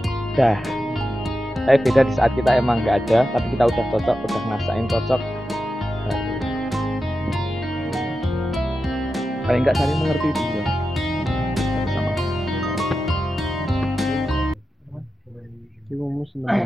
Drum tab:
CC |--------|--------|--------|--------|
RD |--------|--------|--------|--------|
HH |x-x-x-x-|x-x-x-x-|x-x-x-x-|x-x-x-x-|
TB |--------|--------|--------|--------|
SD |--o---o-|--o---o-|--o---o-|--o---o-|
BD |o---oo--|---ooo--|o---oo--|---ooo--|

CC |x-------|--------|
RD |x-x-x-x-|x-x-x-x-|
HH |--------|--------|
TB |--x---x-|--x---x-|
SD |--o---o-|--o---o-|
BD |o---oo--|---ooo--|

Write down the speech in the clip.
udah. Tapi beda di saat kita emang nggak ada tapi kita udah cocok udah ngasain cocok baru paling nggak saling mengerti dulu lah satu sama lain Dia umur 19